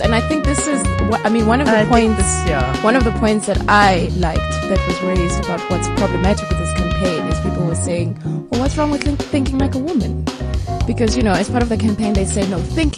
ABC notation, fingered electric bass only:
X:1
M:4/4
L:1/16
Q:1/4=112
K:Ebdor
V:1 name="Fingered electric bass" clef=bass
E,,2 z D,, z2 G,,2 z2 E,,2 z E, z E,, | E,,2 z D,, z2 D,,2 z2 A,,,2 B,,,2 E,, z | E,,2 z D,, z2 D,,2 z2 A,,,2 B,,,2 E,, z | E,,2 z E,, z2 E,,2 E, G,, z B,, z E, z =G,,, |
A,,,2 z A,,, z A,, z G,, z2 E,,2 z C,, G,,, =G,,, | A,,,2 z A,,, z A,, z G,, z2 E,,2 z C,, _C,, =C,, |]